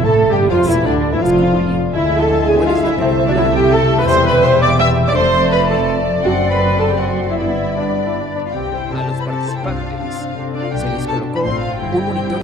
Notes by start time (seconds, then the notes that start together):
Already playing: A2 C4 C5
0.04 A1 A2 A3 A4 A5
0.13 E5
0.30 G1 G2 G3 C4 G4 G5
0.48 F1 F2 F3 F4 E5 F5
0.66 E1 E2 E3 C4 E4 E5
0.85 D2 A2 D3 D4 D5
1.04 B3
1.12 E2 E3 E4 E5
1.21 F1 F2 F3 F4 D5 F5
1.40 B3
1.59 D5
1.76 B3
1.92 D2 D3 G#3 E4 E5 G#5
2.12 B3
2.20 A4 A5
2.30 E5
2.47 B3 G#4 G#5
2.65 F4 E5 F5
2.83 B3 E4 E5
3.00 C2 C3 A3 C4 C5 A5
3.19 C4
3.27 D4 D5
3.36 E4 E5
3.53 C4 G4 G5
3.72 A4 E5 A5
3.90 C4
3.99 B4 B5
4.07 E1 E2 G3 E4 C5 E5 G5 C6
4.25 C4 B4 B5
4.43 C5 E5 C6
4.61 C4 D5 D6
4.78 G3 E5 E6
4.97 C4
5.06 D5 D6
5.13 F1 F2 A3 D4 C5 D5 A5 C6
5.33 A3
5.51 B4 B5
5.69 A3 A4 A5
5.87 D5
6.06 A3
6.23 F#1 F#2 C4 D4 F#4 D5 F#5 C6
6.43 C4
6.51 B4 B5
6.61 D5
6.80 C4 A4 A5
6.88 G4 G5
6.98 C4 F#4 D5 F#5
7.19 C4
7.29 E4 E5
7.38 G1 G2 B3 D4 E4 D5 E5 B5
7.58 B3
7.77 B3 D4 D5
7.97 B3
8.06 E4
8.36 B3 D4 D5
8.45 F4 F5
8.55 C2 C3 C4 G4 G5
8.73 G3 E4 C5
8.91 C3 C4 E4 G4 A4 A5
9.10 E4 C5
9.18 B4 B5
9.27 C3 C4 E4 G4 A4 A5
9.47 E4 C5
9.55 G4 G5
9.64 C2 C3 C4 D4 F4 F5
9.83 C4 D4
10.00 C3 C4 D4 F4 F5
10.19 C4 D4 D5
10.36 C3 C4 D4 A4
10.53 C4 D4 D5
10.63 F4 F5
10.71 B1 B2 D4 G4 G5
10.90 B3
11.07 D4 A4 A5
11.26 D5
11.35 B4 B5
11.44 A1 A2 C4 F4 C5 C6
11.61 F4 C5 F5
11.80 G1 G2 C4 E4 G4 G5
11.99 G3
12.17 E4
12.37 C5